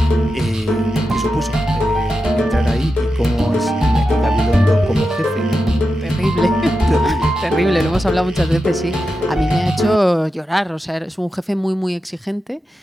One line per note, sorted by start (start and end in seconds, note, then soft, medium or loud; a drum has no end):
0.00 0.23 D2 medium
0.00 0.36 A#5 medium
0.10 0.24 A3 medium
0.10 0.24 A#3 soft
0.10 0.24 F4 medium
0.10 cowbell loud
0.10 high conga soft
0.10 long guiro medium
0.25 0.38 A1 medium
0.25 high conga soft
0.39 1.06 G1 medium
0.39 cowbell medium
0.39 high conga medium
0.39 short guiro medium
0.53 short guiro medium
0.67 1.78 A3 medium
0.67 1.78 A#3 medium
0.67 1.79 F4 medium
0.67 cowbell loud
0.67 high conga soft
0.67 long guiro medium
0.82 high conga soft
0.96 cowbell medium
0.96 high conga loud
0.96 short guiro medium
1.10 1.51 A#1 loud
1.10 1.25 C6 loud
1.10 low conga medium
1.10 short guiro medium
1.24 1.39 A#5 medium
1.24 cowbell loud
1.24 high conga soft
1.24 long guiro medium
1.39 1.53 D5 medium
1.39 high conga soft
1.53 2.20 G1 medium
1.53 1.68 F5 medium
1.53 cowbell medium
1.53 high conga medium
1.53 short guiro medium
1.67 1.82 A5 medium
1.67 high conga medium
1.67 short guiro medium
1.80 1.96 A#5 loud
1.80 cowbell loud
1.80 high conga soft
1.80 long guiro medium
1.95 2.10 G5 loud
1.95 high conga soft
2.10 2.24 F5 medium
2.10 cowbell medium
2.10 high conga medium
2.10 short guiro medium
2.23 2.52 D2 medium
2.23 2.65 A3 medium
2.23 2.66 A#3 medium
2.23 2.66 F4 medium
2.23 2.39 D#5 medium
2.23 cowbell medium
2.23 short guiro medium
2.38 2.53 D5 medium
2.38 cowbell loud
2.38 high conga soft
2.38 long guiro medium
2.52 2.67 D2 medium
2.52 2.61 G5 medium
2.52 high conga soft
2.67 3.34 C2 medium
2.67 cowbell medium
2.67 high conga medium
2.67 short guiro medium
2.80 high conga medium
2.80 short guiro medium
2.95 cowbell loud
2.95 long guiro medium
3.11 high conga soft
3.24 cowbell medium
3.24 high conga medium
3.24 short guiro medium
3.38 3.79 G2 medium
3.38 3.79 A#3 medium
3.38 3.80 D4 medium
3.38 3.80 D#4 medium
3.38 low conga medium
3.38 short guiro medium
3.52 3.67 A#5 medium
3.52 cowbell loud
3.52 high conga soft
3.52 long guiro medium
3.67 3.81 G5 loud
3.67 high conga soft
3.81 4.48 C2 medium
3.81 3.95 A5 loud
3.81 cowbell medium
3.81 high conga medium
3.81 short guiro medium
3.94 4.09 G#5 medium
3.94 high conga medium
3.94 short guiro medium
4.05 4.23 A#3 medium
4.05 4.08 F#5 medium
4.05 long guiro medium
4.10 4.29 D4 medium
4.10 4.29 D#4 medium
4.10 4.24 G5 medium
4.10 cowbell loud
4.24 4.38 A5 loud
4.24 high conga soft
4.38 4.52 F5 medium
4.38 cowbell medium
4.38 high conga medium
4.38 short guiro medium
4.52 4.80 G2 loud
4.52 4.65 A#3 medium
4.52 4.65 D4 soft
4.52 4.66 D#4 medium
4.52 4.67 D5 loud
4.52 cowbell medium
4.52 short guiro medium
4.66 4.81 D#5 medium
4.66 cowbell loud
4.66 high conga soft
4.66 long guiro medium
4.82 4.95 F2 medium
4.82 4.96 G4 medium
4.82 high conga soft
4.95 5.62 G2 medium
4.95 5.10 A#4 medium
4.95 cowbell medium
4.95 high conga medium
4.95 short guiro medium
5.09 5.24 D5 medium
5.09 short guiro medium
5.24 5.64 C5 medium
5.24 cowbell loud
5.24 high conga soft
5.24 long guiro medium
5.37 6.36 A3 medium
5.37 6.36 A#3 medium
5.37 6.37 F4 medium
5.37 high conga soft
5.53 cowbell medium
5.53 high conga loud
5.53 short guiro medium
5.67 6.07 D2 medium
5.67 low conga medium
5.67 short guiro medium
5.81 cowbell loud
5.81 high conga soft
5.81 long guiro medium
5.95 high conga soft
6.09 6.76 G1 medium
6.09 cowbell medium
6.09 high conga medium
6.09 short guiro medium
6.23 6.37 C6 medium
6.23 high conga medium
6.23 short guiro medium
6.37 6.79 A3 medium
6.37 6.79 A#3 medium
6.37 6.79 F4 medium
6.37 6.52 A#5 loud
6.37 cowbell loud
6.37 high conga soft
6.37 long guiro medium
6.52 6.66 D5 medium
6.52 high conga soft
6.65 6.80 F5 medium
6.65 cowbell medium
6.65 high conga medium
6.65 short guiro medium
6.79 7.07 D2 loud
6.79 6.93 A3 medium
6.79 6.94 A#3 soft
6.79 6.94 F4 medium
6.79 6.95 A5 medium
6.79 cowbell medium
6.79 short guiro medium
6.94 7.04 A#5 loud
6.94 cowbell loud
6.94 high conga soft
6.94 long guiro medium
7.04 7.13 A5 medium
7.09 7.23 D2 medium
7.09 high conga soft
7.13 7.23 A#5 medium
7.22 7.89 D#2 medium
7.22 7.36 C6 loud
7.22 cowbell medium
7.22 high conga medium
7.22 short guiro medium
7.36 7.51 A5 medium
7.36 short guiro medium
7.50 7.70 G3 medium
7.50 7.70 D4 medium
7.50 7.71 F4 medium
7.50 7.65 G5 loud
7.50 cowbell loud
7.50 high conga soft
7.50 long guiro medium
7.65 7.74 D5 loud
7.65 high conga soft
7.79 cowbell medium
7.79 high conga medium
7.79 short guiro medium
7.93 8.34 A#1 medium
7.93 low conga loud
7.93 short guiro medium
8.07 cowbell loud
8.07 high conga soft
8.07 low conga medium
8.07 long guiro medium
8.23 high conga soft
8.36 9.03 D2 medium
8.36 cowbell medium
8.36 high conga medium
8.36 short guiro medium
8.50 high conga medium
8.50 short guiro medium
8.64 9.19 F#3 medium
8.64 9.19 C4 medium
8.64 9.20 F4 medium
8.64 cowbell loud
8.64 high conga soft
8.64 long guiro medium
8.80 high conga soft
8.93 9.34 A5 medium
8.93 cowbell medium
8.93 high conga medium
8.93 short guiro medium
9.07 9.35 A1 loud
9.07 cowbell medium
9.07 short guiro medium
9.21 9.34 F#3 medium
9.21 9.34 C4 medium
9.21 9.35 F4 medium
9.21 cowbell loud
9.21 high conga soft
9.21 long guiro medium
9.36 9.50 A1 medium
9.36 9.49 F#5 medium
9.36 high conga soft
9.50 9.96 G1 medium
9.50 9.77 F#5 medium
9.50 cowbell medium
9.50 high conga medium
9.50 short guiro medium
9.65 high conga medium
9.65 short guiro medium
9.78 9.96 A3 medium
9.78 9.96 A#3 medium
9.78 9.96 F4 medium
9.78 cowbell loud
9.78 high conga soft
9.78 long guiro medium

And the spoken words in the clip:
Eh, ¿Qué supuso eh, entrar ahí y cómo es Iñaki Gabilondo como jefe? Terrible. Terrible. Terrible, lo hemos hablado muchas veces, sí. A mí me ha hecho llorar, o sea, es un jefe muy, muy exigente